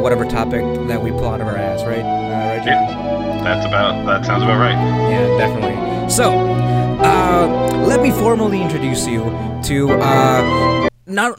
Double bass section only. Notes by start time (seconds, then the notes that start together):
0.06 D#2
1.00 E1
1.46 A1
2.88 G#1
3.79 A1
4.25 B1
5.63 A#1
6.53 B1
6.98 C2
7.44 B1
8.40 E1
9.88 E1
10.35 E1
10.83 E1